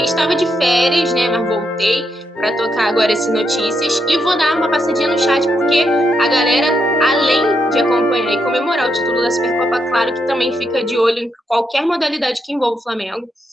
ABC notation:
X:1
M:4/4
L:1/16
Q:1/4=109
K:F
V:1 name="Oboe"
A4 A8- A2 z2 | [K:Bb] b4 f4 g e2 d e d2 e | f e2 e f g2 a f2 g2 b2 a2 | b4 e2 g2 f d3 f3 z |
b4 a8 z4 |]
V:2 name="Flute"
c4 c8- c2 z2 | [K:Bb] d f d f d f d f c B c B c B c B | c A c A c A c A d f d f d f d f | e g e g e g e g d f d f d f d f |
c A c A f4 c4 d B2 A |]
V:3 name="Clarinet"
A4 A8- A2 z2 | [K:Bb] D F D F D F D F B G B G B G B G | E F E F E F E F D F D F D F D F | B G B G B G B G D F D F D F D F |
A F A F A F A F A F A F A F A F |]
V:4 name="French horn"
F,12- F,2 z2 | [K:Bb] G4 F2 D2 E8 | F12 D4 | G2 E6 F4 G2 z2 |
F12- F2 z2 |]
V:5 name="Bassoon" clef=bass
E4 F8 z4 | [K:Bb] B,,16 | A,,8 B,,8- | B,,12- B,,2 z2 |
F,,12- F,,2 z2 |]